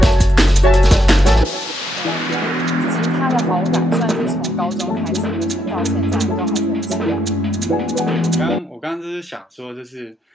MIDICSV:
0, 0, Header, 1, 6, 480
1, 0, Start_track
1, 0, Tempo, 352941
1, 41, Time_signature, 4, 2, 24, 8
1, 11680, End_track
2, 0, Start_track
2, 0, Title_t, "Synth stab"
2, 0, Program_c, 0, 62
2, 0, Control_c, 0, 64, 127
2, 0, Note_on_c, 0, 66, 81
2, 0, Note_on_c, 0, 73, 82
2, 0, Note_on_c, 0, 76, 81
2, 0, Note_on_c, 0, 80, 81
2, 0, Note_on_c, 0, 81, 98
2, 15, Note_off_c, 0, 73, 0
2, 15, Note_on_c, 0, 73, 75
2, 37, Note_off_c, 0, 76, 0
2, 37, Note_on_c, 0, 76, 73
2, 58, Note_off_c, 0, 80, 0
2, 58, Note_on_c, 0, 80, 73
2, 80, Note_off_c, 0, 81, 0
2, 80, Note_on_c, 0, 81, 89
2, 833, Note_off_c, 0, 66, 0
2, 844, Note_off_c, 0, 73, 0
2, 854, Note_off_c, 0, 76, 0
2, 862, Note_on_c, 0, 66, 99
2, 865, Note_off_c, 0, 80, 0
2, 872, Note_on_c, 0, 73, 91
2, 876, Note_off_c, 0, 81, 0
2, 882, Note_on_c, 0, 76, 92
2, 894, Note_on_c, 0, 80, 91
2, 905, Note_on_c, 0, 81, 109
2, 1201, Note_off_c, 0, 66, 0
2, 1206, Note_off_c, 0, 73, 0
2, 1211, Note_off_c, 0, 76, 0
2, 1217, Note_off_c, 0, 80, 0
2, 1223, Note_off_c, 0, 81, 0
2, 1699, Note_on_c, 0, 66, 86
2, 1708, Note_on_c, 0, 73, 78
2, 1719, Note_on_c, 0, 76, 80
2, 1729, Note_on_c, 0, 80, 79
2, 1740, Note_on_c, 0, 81, 94
2, 1913, Note_on_c, 0, 64, 73
2, 1922, Note_off_c, 0, 66, 0
2, 1927, Note_off_c, 0, 73, 0
2, 1933, Note_off_c, 0, 76, 0
2, 1933, Note_on_c, 0, 71, 68
2, 1938, Note_off_c, 0, 80, 0
2, 1943, Note_off_c, 0, 81, 0
2, 1957, Note_on_c, 0, 74, 67
2, 1981, Control_c, 0, 64, 0
2, 1999, Note_on_c, 0, 80, 81
2, 2229, Control_c, 0, 64, 127
2, 2753, Note_off_c, 0, 64, 0
2, 2763, Note_off_c, 0, 71, 0
2, 2775, Note_off_c, 0, 74, 0
2, 2786, Note_on_c, 0, 64, 91
2, 2795, Note_on_c, 0, 71, 84
2, 2796, Note_off_c, 0, 80, 0
2, 2806, Note_on_c, 0, 74, 83
2, 2817, Note_on_c, 0, 78, 81
2, 2828, Note_on_c, 0, 80, 98
2, 3103, Note_off_c, 0, 64, 0
2, 3120, Note_on_c, 0, 64, 82
2, 3125, Note_off_c, 0, 71, 0
2, 3133, Note_off_c, 0, 74, 0
2, 3139, Note_off_c, 0, 78, 0
2, 3141, Note_on_c, 0, 71, 75
2, 3144, Note_off_c, 0, 80, 0
2, 3162, Note_on_c, 0, 74, 76
2, 3185, Note_on_c, 0, 78, 77
2, 3205, Note_on_c, 0, 80, 90
2, 3825, Note_off_c, 0, 64, 0
2, 3841, Note_on_c, 0, 64, 73
2, 3844, Note_off_c, 0, 71, 0
2, 3854, Note_off_c, 0, 74, 0
2, 3864, Note_on_c, 0, 71, 67
2, 3866, Note_off_c, 0, 78, 0
2, 3876, Note_off_c, 0, 80, 0
2, 3884, Note_on_c, 0, 74, 70
2, 3905, Note_on_c, 0, 78, 69
2, 3926, Note_on_c, 0, 80, 82
2, 4677, Note_off_c, 0, 64, 0
2, 4688, Note_off_c, 0, 71, 0
2, 4698, Note_off_c, 0, 74, 0
2, 4708, Note_on_c, 0, 64, 90
2, 4709, Note_off_c, 0, 78, 0
2, 4719, Note_off_c, 0, 80, 0
2, 4720, Note_on_c, 0, 71, 85
2, 4731, Note_on_c, 0, 74, 84
2, 4741, Note_on_c, 0, 78, 82
2, 4752, Note_on_c, 0, 80, 98
2, 5028, Note_off_c, 0, 64, 0
2, 5045, Note_on_c, 0, 64, 82
2, 5047, Note_off_c, 0, 71, 0
2, 5056, Note_off_c, 0, 74, 0
2, 5061, Note_off_c, 0, 78, 0
2, 5063, Note_on_c, 0, 71, 77
2, 5066, Note_off_c, 0, 80, 0
2, 5087, Note_on_c, 0, 74, 76
2, 5108, Note_on_c, 0, 78, 74
2, 5129, Note_on_c, 0, 80, 89
2, 5756, Note_off_c, 0, 64, 0
2, 5763, Note_on_c, 0, 66, 74
2, 5765, Note_off_c, 0, 71, 0
2, 5777, Note_off_c, 0, 74, 0
2, 5784, Note_on_c, 0, 73, 67
2, 5787, Note_off_c, 0, 78, 0
2, 5798, Note_off_c, 0, 80, 0
2, 5806, Note_on_c, 0, 76, 68
2, 5820, Control_c, 0, 64, 0
2, 5826, Note_on_c, 0, 80, 68
2, 5847, Note_on_c, 0, 81, 84
2, 6074, Control_c, 0, 64, 127
2, 6598, Note_off_c, 0, 66, 0
2, 6608, Note_off_c, 0, 73, 0
2, 6619, Note_off_c, 0, 76, 0
2, 6625, Note_on_c, 0, 66, 91
2, 6629, Note_off_c, 0, 80, 0
2, 6637, Note_on_c, 0, 73, 81
2, 6640, Note_off_c, 0, 81, 0
2, 6646, Note_on_c, 0, 76, 82
2, 6658, Note_on_c, 0, 80, 83
2, 6668, Note_on_c, 0, 81, 100
2, 6945, Note_off_c, 0, 66, 0
2, 6961, Note_on_c, 0, 66, 82
2, 6964, Note_off_c, 0, 73, 0
2, 6974, Note_off_c, 0, 76, 0
2, 6979, Note_off_c, 0, 80, 0
2, 6981, Note_on_c, 0, 73, 76
2, 6985, Note_off_c, 0, 81, 0
2, 7003, Note_on_c, 0, 76, 76
2, 7025, Note_on_c, 0, 80, 74
2, 7046, Note_on_c, 0, 81, 91
2, 7662, Note_off_c, 0, 66, 0
2, 7678, Note_on_c, 0, 66, 75
2, 7681, Note_off_c, 0, 73, 0
2, 7695, Note_off_c, 0, 76, 0
2, 7697, Note_on_c, 0, 73, 67
2, 7706, Note_off_c, 0, 80, 0
2, 7716, Note_off_c, 0, 81, 0
2, 7720, Note_on_c, 0, 76, 69
2, 7741, Note_on_c, 0, 80, 69
2, 7762, Note_on_c, 0, 81, 83
2, 8515, Note_off_c, 0, 66, 0
2, 8525, Note_off_c, 0, 73, 0
2, 8536, Note_off_c, 0, 76, 0
2, 8544, Note_on_c, 0, 66, 89
2, 8547, Note_off_c, 0, 80, 0
2, 8554, Note_on_c, 0, 73, 86
2, 8557, Note_off_c, 0, 81, 0
2, 8566, Note_on_c, 0, 76, 81
2, 8576, Note_on_c, 0, 80, 85
2, 8586, Note_on_c, 0, 81, 100
2, 8882, Note_off_c, 0, 66, 0
2, 8888, Note_off_c, 0, 73, 0
2, 8894, Note_off_c, 0, 76, 0
2, 8899, Note_off_c, 0, 80, 0
2, 8904, Note_off_c, 0, 81, 0
2, 9382, Note_on_c, 0, 66, 77
2, 9390, Note_on_c, 0, 73, 70
2, 9402, Note_on_c, 0, 76, 73
2, 9413, Note_on_c, 0, 80, 72
2, 9422, Note_on_c, 0, 81, 88
2, 9601, Note_on_c, 0, 64, 75
2, 9604, Note_off_c, 0, 66, 0
2, 9608, Note_off_c, 0, 73, 0
2, 9614, Note_off_c, 0, 76, 0
2, 9620, Note_off_c, 0, 80, 0
2, 9623, Note_on_c, 0, 71, 67
2, 9624, Note_off_c, 0, 81, 0
2, 9644, Note_on_c, 0, 74, 70
2, 9658, Control_c, 0, 64, 0
2, 9667, Note_on_c, 0, 78, 71
2, 9688, Note_on_c, 0, 80, 82
2, 9921, Control_c, 0, 64, 127
2, 10437, Note_off_c, 0, 64, 0
2, 10448, Note_off_c, 0, 71, 0
2, 10458, Note_off_c, 0, 74, 0
2, 10466, Note_on_c, 0, 64, 90
2, 10470, Note_off_c, 0, 78, 0
2, 10476, Note_on_c, 0, 71, 84
2, 10480, Note_off_c, 0, 80, 0
2, 10488, Note_on_c, 0, 74, 83
2, 10499, Note_on_c, 0, 78, 83
2, 10510, Note_on_c, 0, 80, 98
2, 10782, Note_off_c, 0, 64, 0
2, 10798, Note_on_c, 0, 64, 83
2, 10802, Note_off_c, 0, 71, 0
2, 10814, Note_off_c, 0, 74, 0
2, 10819, Note_on_c, 0, 71, 78
2, 10820, Note_off_c, 0, 78, 0
2, 10825, Note_off_c, 0, 80, 0
2, 10840, Note_on_c, 0, 74, 77
2, 10860, Note_on_c, 0, 78, 75
2, 10882, Note_on_c, 0, 80, 90
2, 11499, Note_off_c, 0, 64, 0
2, 11515, Note_on_c, 0, 64, 74
2, 11522, Note_off_c, 0, 71, 0
2, 11533, Note_off_c, 0, 74, 0
2, 11537, Note_on_c, 0, 71, 67
2, 11543, Note_off_c, 0, 78, 0
2, 11554, Note_off_c, 0, 80, 0
2, 11559, Note_on_c, 0, 74, 70
2, 11580, Note_on_c, 0, 78, 68
2, 11599, Note_on_c, 0, 80, 84
2, 11680, Note_off_c, 0, 64, 0
2, 11680, Note_off_c, 0, 71, 0
2, 11680, Note_off_c, 0, 74, 0
2, 11680, Note_off_c, 0, 78, 0
2, 11680, Note_off_c, 0, 80, 0
2, 11680, End_track
3, 0, Start_track
3, 0, Title_t, "Ambient pad"
3, 0, Program_c, 1, 92
3, 1962, Note_on_c, 1, 59, 69
3, 1963, Note_on_c, 1, 66, 71
3, 1964, Note_on_c, 1, 52, 76
3, 1965, Note_on_c, 1, 56, 83
3, 1965, Note_on_c, 1, 62, 70
3, 5763, Note_off_c, 1, 59, 0
3, 5764, Note_off_c, 1, 52, 0
3, 5764, Note_off_c, 1, 62, 0
3, 5764, Note_off_c, 1, 66, 0
3, 5804, Note_on_c, 1, 57, 70
3, 5805, Note_on_c, 1, 42, 75
3, 5806, Note_on_c, 1, 61, 69
3, 5807, Note_on_c, 1, 64, 69
3, 9604, Note_off_c, 1, 57, 0
3, 9605, Note_off_c, 1, 42, 0
3, 9606, Note_off_c, 1, 61, 0
3, 9606, Note_off_c, 1, 64, 0
3, 9641, Note_on_c, 1, 66, 68
3, 9643, Note_on_c, 1, 52, 75
3, 9643, Note_on_c, 1, 59, 70
3, 9643, Note_on_c, 1, 62, 71
3, 11680, Note_off_c, 1, 52, 0
3, 11680, Note_off_c, 1, 56, 0
3, 11680, Note_off_c, 1, 59, 0
3, 11680, Note_off_c, 1, 62, 0
3, 11680, Note_off_c, 1, 66, 0
3, 11680, End_track
4, 0, Start_track
4, 0, Title_t, "Sub bass"
4, 0, Program_c, 2, 38
4, 0, Note_on_c, 2, 30, 94
4, 1223, Note_off_c, 2, 30, 0
4, 1238, Note_on_c, 2, 30, 86
4, 1720, Note_on_c, 2, 33, 81
4, 1740, Note_off_c, 2, 30, 0
4, 1938, Note_off_c, 2, 33, 0
4, 11680, End_track
5, 0, Start_track
5, 0, Title_t, "Downlifter"
5, 0, Program_c, 3, 103
5, 1963, Note_on_c, 3, 60, 63
5, 5802, Note_off_c, 3, 60, 0
5, 11680, End_track
6, 0, Start_track
6, 0, Title_t, "Drums"
6, 37, Note_on_c, 9, 36, 117
6, 37, Note_on_c, 9, 42, 101
6, 40, Note_on_c, 9, 38, 115
6, 46, Note_off_c, 9, 42, 0
6, 46, Note_on_c, 9, 42, 86
6, 165, Note_off_c, 9, 42, 0
6, 165, Note_on_c, 9, 42, 40
6, 173, Note_off_c, 9, 36, 0
6, 176, Note_off_c, 9, 38, 0
6, 278, Note_on_c, 9, 36, 63
6, 280, Note_off_c, 9, 42, 0
6, 280, Note_on_c, 9, 42, 72
6, 280, Note_on_c, 9, 82, 64
6, 287, Note_off_c, 9, 42, 0
6, 287, Note_on_c, 9, 42, 65
6, 404, Note_off_c, 9, 42, 0
6, 404, Note_on_c, 9, 42, 40
6, 414, Note_off_c, 9, 36, 0
6, 416, Note_off_c, 9, 82, 0
6, 518, Note_off_c, 9, 42, 0
6, 518, Note_on_c, 9, 42, 83
6, 519, Note_off_c, 9, 42, 0
6, 519, Note_on_c, 9, 38, 124
6, 519, Note_on_c, 9, 42, 102
6, 524, Note_off_c, 9, 38, 0
6, 524, Note_on_c, 9, 38, 119
6, 644, Note_on_c, 9, 37, 50
6, 644, Note_on_c, 9, 82, 29
6, 655, Note_off_c, 9, 38, 0
6, 655, Note_off_c, 9, 42, 0
6, 655, Note_on_c, 9, 38, 52
6, 760, Note_off_c, 9, 82, 0
6, 760, Note_on_c, 9, 42, 72
6, 760, Note_on_c, 9, 82, 63
6, 762, Note_off_c, 9, 42, 0
6, 762, Note_on_c, 9, 42, 75
6, 780, Note_off_c, 9, 37, 0
6, 791, Note_off_c, 9, 38, 0
6, 896, Note_off_c, 9, 82, 0
6, 898, Note_off_c, 9, 42, 0
6, 1002, Note_on_c, 9, 37, 34
6, 1002, Note_on_c, 9, 42, 102
6, 1130, Note_off_c, 9, 42, 0
6, 1130, Note_on_c, 9, 42, 41
6, 1130, Note_on_c, 9, 82, 30
6, 1138, Note_off_c, 9, 37, 0
6, 1138, Note_on_c, 9, 38, 49
6, 1239, Note_on_c, 9, 36, 101
6, 1241, Note_off_c, 9, 42, 0
6, 1241, Note_off_c, 9, 82, 0
6, 1241, Note_on_c, 9, 42, 72
6, 1241, Note_on_c, 9, 82, 62
6, 1245, Note_off_c, 9, 42, 0
6, 1245, Note_on_c, 9, 42, 82
6, 1248, Note_off_c, 9, 38, 0
6, 1248, Note_on_c, 9, 38, 108
6, 1366, Note_off_c, 9, 42, 0
6, 1366, Note_on_c, 9, 42, 44
6, 1375, Note_off_c, 9, 36, 0
6, 1377, Note_off_c, 9, 82, 0
6, 1384, Note_off_c, 9, 38, 0
6, 1480, Note_off_c, 9, 42, 0
6, 1480, Note_on_c, 9, 42, 73
6, 1483, Note_off_c, 9, 42, 0
6, 1483, Note_on_c, 9, 38, 122
6, 1483, Note_on_c, 9, 42, 103
6, 1486, Note_off_c, 9, 38, 0
6, 1486, Note_on_c, 9, 38, 103
6, 1609, Note_off_c, 9, 38, 0
6, 1609, Note_on_c, 9, 38, 36
6, 1609, Note_on_c, 9, 82, 29
6, 1619, Note_off_c, 9, 42, 0
6, 1716, Note_on_c, 9, 42, 81
6, 1723, Note_off_c, 9, 42, 0
6, 1723, Note_off_c, 9, 82, 0
6, 1723, Note_on_c, 9, 42, 71
6, 1723, Note_on_c, 9, 82, 62
6, 1726, Note_off_c, 9, 38, 0
6, 1726, Note_on_c, 9, 38, 99
6, 1849, Note_off_c, 9, 38, 0
6, 1849, Note_on_c, 9, 38, 55
6, 1859, Note_off_c, 9, 42, 0
6, 1859, Note_off_c, 9, 82, 0
6, 1962, Note_on_c, 9, 42, 87
6, 1985, Note_off_c, 9, 38, 0
6, 2098, Note_off_c, 9, 42, 0
6, 2196, Note_on_c, 9, 42, 57
6, 2203, Note_on_c, 9, 82, 54
6, 2332, Note_off_c, 9, 42, 0
6, 2339, Note_off_c, 9, 82, 0
6, 2446, Note_on_c, 9, 42, 72
6, 2568, Note_on_c, 9, 82, 24
6, 2582, Note_off_c, 9, 42, 0
6, 2682, Note_off_c, 9, 82, 0
6, 2682, Note_on_c, 9, 82, 51
6, 2684, Note_on_c, 9, 42, 57
6, 2818, Note_off_c, 9, 82, 0
6, 2820, Note_off_c, 9, 42, 0
6, 2910, Note_on_c, 9, 42, 86
6, 3046, Note_off_c, 9, 42, 0
6, 3049, Note_on_c, 9, 82, 25
6, 3161, Note_off_c, 9, 82, 0
6, 3161, Note_on_c, 9, 82, 52
6, 3163, Note_on_c, 9, 42, 61
6, 3291, Note_on_c, 9, 38, 49
6, 3297, Note_off_c, 9, 82, 0
6, 3299, Note_off_c, 9, 42, 0
6, 3408, Note_on_c, 9, 42, 71
6, 3427, Note_off_c, 9, 38, 0
6, 3531, Note_on_c, 9, 82, 25
6, 3544, Note_off_c, 9, 42, 0
6, 3638, Note_on_c, 9, 42, 64
6, 3644, Note_off_c, 9, 82, 0
6, 3644, Note_on_c, 9, 82, 51
6, 3774, Note_off_c, 9, 42, 0
6, 3780, Note_off_c, 9, 82, 0
6, 3875, Note_on_c, 9, 42, 79
6, 4005, Note_on_c, 9, 38, 38
6, 4011, Note_off_c, 9, 42, 0
6, 4124, Note_on_c, 9, 42, 63
6, 4128, Note_on_c, 9, 82, 51
6, 4141, Note_off_c, 9, 38, 0
6, 4260, Note_off_c, 9, 42, 0
6, 4264, Note_off_c, 9, 82, 0
6, 4362, Note_on_c, 9, 42, 73
6, 4484, Note_on_c, 9, 38, 41
6, 4492, Note_on_c, 9, 82, 23
6, 4498, Note_off_c, 9, 42, 0
6, 4602, Note_on_c, 9, 42, 64
6, 4606, Note_off_c, 9, 82, 0
6, 4606, Note_on_c, 9, 82, 50
6, 4620, Note_off_c, 9, 38, 0
6, 4738, Note_off_c, 9, 42, 0
6, 4742, Note_off_c, 9, 82, 0
6, 4843, Note_on_c, 9, 42, 74
6, 4971, Note_on_c, 9, 82, 24
6, 4979, Note_off_c, 9, 42, 0
6, 5085, Note_off_c, 9, 82, 0
6, 5085, Note_on_c, 9, 82, 51
6, 5087, Note_on_c, 9, 42, 61
6, 5221, Note_off_c, 9, 82, 0
6, 5223, Note_off_c, 9, 42, 0
6, 5325, Note_on_c, 9, 42, 73
6, 5335, Note_on_c, 9, 38, 92
6, 5452, Note_on_c, 9, 82, 24
6, 5461, Note_off_c, 9, 42, 0
6, 5471, Note_off_c, 9, 38, 0
6, 5559, Note_on_c, 9, 42, 71
6, 5560, Note_on_c, 9, 38, 91
6, 5566, Note_off_c, 9, 82, 0
6, 5566, Note_on_c, 9, 82, 51
6, 5694, Note_off_c, 9, 38, 0
6, 5694, Note_on_c, 9, 38, 49
6, 5695, Note_off_c, 9, 42, 0
6, 5702, Note_off_c, 9, 82, 0
6, 5801, Note_on_c, 9, 42, 79
6, 5830, Note_off_c, 9, 38, 0
6, 5937, Note_off_c, 9, 42, 0
6, 6041, Note_on_c, 9, 42, 64
6, 6045, Note_on_c, 9, 82, 49
6, 6177, Note_off_c, 9, 42, 0
6, 6181, Note_off_c, 9, 82, 0
6, 6281, Note_on_c, 9, 42, 79
6, 6411, Note_on_c, 9, 82, 23
6, 6417, Note_off_c, 9, 42, 0
6, 6525, Note_off_c, 9, 82, 0
6, 6525, Note_on_c, 9, 82, 49
6, 6532, Note_on_c, 9, 42, 65
6, 6661, Note_off_c, 9, 82, 0
6, 6668, Note_off_c, 9, 42, 0
6, 6755, Note_on_c, 9, 42, 82
6, 6889, Note_on_c, 9, 82, 24
6, 6891, Note_off_c, 9, 42, 0
6, 7003, Note_off_c, 9, 82, 0
6, 7003, Note_on_c, 9, 42, 63
6, 7003, Note_on_c, 9, 82, 50
6, 7119, Note_on_c, 9, 38, 45
6, 7139, Note_off_c, 9, 42, 0
6, 7139, Note_off_c, 9, 82, 0
6, 7246, Note_on_c, 9, 42, 73
6, 7255, Note_off_c, 9, 38, 0
6, 7367, Note_off_c, 9, 42, 0
6, 7367, Note_on_c, 9, 42, 38
6, 7370, Note_on_c, 9, 82, 24
6, 7479, Note_off_c, 9, 42, 0
6, 7479, Note_on_c, 9, 42, 67
6, 7484, Note_off_c, 9, 82, 0
6, 7484, Note_on_c, 9, 82, 50
6, 7615, Note_off_c, 9, 42, 0
6, 7620, Note_off_c, 9, 82, 0
6, 7715, Note_on_c, 9, 42, 79
6, 7843, Note_on_c, 9, 38, 36
6, 7851, Note_off_c, 9, 42, 0
6, 7957, Note_on_c, 9, 42, 57
6, 7963, Note_on_c, 9, 82, 51
6, 7979, Note_off_c, 9, 38, 0
6, 8093, Note_off_c, 9, 42, 0
6, 8099, Note_off_c, 9, 82, 0
6, 8197, Note_on_c, 9, 42, 79
6, 8320, Note_on_c, 9, 38, 42
6, 8330, Note_on_c, 9, 82, 24
6, 8333, Note_off_c, 9, 42, 0
6, 8435, Note_on_c, 9, 42, 62
6, 8440, Note_off_c, 9, 82, 0
6, 8440, Note_on_c, 9, 82, 49
6, 8456, Note_off_c, 9, 38, 0
6, 8571, Note_off_c, 9, 42, 0
6, 8576, Note_off_c, 9, 82, 0
6, 8682, Note_on_c, 9, 42, 70
6, 8808, Note_on_c, 9, 82, 24
6, 8818, Note_off_c, 9, 42, 0
6, 8921, Note_off_c, 9, 82, 0
6, 8921, Note_on_c, 9, 82, 52
6, 8923, Note_on_c, 9, 42, 60
6, 9057, Note_off_c, 9, 82, 0
6, 9059, Note_off_c, 9, 42, 0
6, 9174, Note_on_c, 9, 42, 74
6, 9288, Note_on_c, 9, 82, 25
6, 9310, Note_off_c, 9, 42, 0
6, 9401, Note_on_c, 9, 42, 59
6, 9403, Note_off_c, 9, 82, 0
6, 9403, Note_on_c, 9, 82, 50
6, 9518, Note_on_c, 9, 38, 48
6, 9537, Note_off_c, 9, 42, 0
6, 9539, Note_off_c, 9, 82, 0
6, 9634, Note_on_c, 9, 42, 82
6, 9654, Note_off_c, 9, 38, 0
6, 9770, Note_off_c, 9, 42, 0
6, 9880, Note_on_c, 9, 42, 56
6, 9884, Note_on_c, 9, 82, 53
6, 10016, Note_off_c, 9, 42, 0
6, 10020, Note_off_c, 9, 82, 0
6, 10119, Note_on_c, 9, 42, 78
6, 10249, Note_on_c, 9, 82, 24
6, 10255, Note_off_c, 9, 42, 0
6, 10364, Note_on_c, 9, 42, 64
6, 10365, Note_off_c, 9, 82, 0
6, 10365, Note_on_c, 9, 82, 53
6, 10500, Note_off_c, 9, 42, 0
6, 10501, Note_off_c, 9, 82, 0
6, 10598, Note_on_c, 9, 42, 79
6, 10731, Note_on_c, 9, 82, 26
6, 10734, Note_off_c, 9, 42, 0
6, 10844, Note_off_c, 9, 82, 0
6, 10844, Note_on_c, 9, 82, 53
6, 10845, Note_on_c, 9, 42, 56
6, 10969, Note_on_c, 9, 38, 44
6, 10980, Note_off_c, 9, 82, 0
6, 10981, Note_off_c, 9, 42, 0
6, 11088, Note_on_c, 9, 42, 85
6, 11105, Note_off_c, 9, 38, 0
6, 11204, Note_off_c, 9, 42, 0
6, 11204, Note_on_c, 9, 42, 41
6, 11209, Note_on_c, 9, 82, 25
6, 11325, Note_off_c, 9, 82, 0
6, 11325, Note_on_c, 9, 82, 54
6, 11333, Note_off_c, 9, 42, 0
6, 11333, Note_on_c, 9, 42, 63
6, 11461, Note_off_c, 9, 82, 0
6, 11469, Note_off_c, 9, 42, 0
6, 11563, Note_on_c, 9, 42, 87
6, 11680, Note_off_c, 9, 42, 0
6, 11680, End_track
0, 0, End_of_file